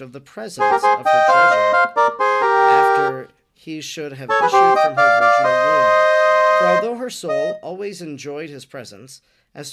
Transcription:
0.60 0.70 G#4 medium
0.60 0.71 C5 medium
0.70 0.75 G4 medium
0.70 0.77 A#4 medium
0.83 0.93 G#4 medium
0.83 0.94 C5 medium
1.06 1.27 D#5 medium
1.06 1.29 G5 medium
1.29 1.49 C5 medium
1.29 1.52 F5 medium
1.51 1.72 C5 medium
1.51 1.73 D#5 medium
1.73 1.84 C5 medium
1.73 1.84 F5 medium
1.97 2.07 A#4 soft
1.97 2.07 D5 medium
2.20 2.42 G#4 medium
2.20 2.42 C5 medium
2.41 3.08 G4 medium
2.41 3.08 A#4 medium
4.29 4.39 A4 medium
4.29 4.40 C#5 medium
4.41 4.46 G#4 soft
4.41 4.47 B4 medium
4.53 4.73 G4 medium
4.53 4.74 C5 medium
4.76 4.86 D#5 medium
4.76 4.86 G5 medium
4.97 5.19 D5 medium
4.97 5.19 F5 medium
5.20 5.42 D5 medium
5.20 5.44 F5 medium
5.44 6.79 C5 medium
5.44 6.78 D#5 medium
7.29 7.50 D#5 medium

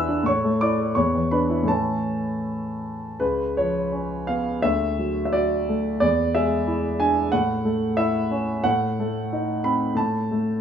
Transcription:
0.00 0.23 E2 medium
0.00 0.29 E3 soft
0.00 0.09 D4 soft
0.00 0.29 E4 soft
0.00 0.29 B4 soft
0.00 0.29 D5 soft
0.00 0.24 E5 medium
0.00 0.29 F#5 medium
0.00 0.29 G#5 medium
0.00 0.26 E6 medium
0.00 0.29 F#6 medium
0.00 0.29 G#6 loud
0.09 0.26 D4 soft
0.23 0.92 A2 soft
0.23 0.61 C#6 medium
0.28 0.59 C#5 medium
0.44 0.72 A3 soft
0.61 0.89 E4 soft
0.61 0.94 D5 medium
0.61 0.96 D6 medium
0.79 0.96 A4 soft
0.95 1.67 E2 medium
0.95 1.30 C#5 medium
0.95 1.31 C#6 medium
1.14 1.43 E3 soft
1.31 1.62 D4 soft
1.31 1.67 B4 medium
1.31 1.69 B5 medium
1.50 1.69 E4 soft
1.63 3.14 A2 soft
1.63 3.15 E3 soft
1.63 3.16 A3 soft
1.63 3.16 C#4 soft
1.68 2.40 A4 soft
1.68 2.44 A5 medium
3.20 4.60 C#2 soft
3.20 3.57 B4 medium
3.57 4.16 F3 soft
3.57 4.30 C#5 medium
3.92 4.50 C#4 soft
4.27 4.64 B3 soft
4.27 4.64 F5 medium
4.62 5.97 D2 soft
4.62 5.24 E5 medium
4.99 5.54 F#3 soft
5.25 5.33 E5 soft
5.33 5.88 F#4 soft
5.33 5.99 D5 medium
5.69 6.02 A3 soft
6.00 7.29 E2 medium
6.00 6.34 D5 medium
6.35 6.88 G#3 soft
6.35 7.01 E5 medium
6.67 7.20 E4 soft
7.00 7.33 D4 soft
7.00 7.33 G#5 medium
7.32 8.61 A2 medium
7.32 7.97 F#5 medium
7.65 8.18 A3 soft
7.97 8.51 E4 soft
7.97 8.64 E5 medium
8.31 8.65 C#4 soft
8.64 9.93 A2 medium
8.64 9.63 F#5 medium
9.00 9.51 A3 soft
9.33 9.84 D#4 soft
9.64 9.97 C4 soft
9.64 9.97 B5 medium
9.95 10.61 A2 soft
9.95 10.61 A5 medium
10.32 10.61 A3 soft

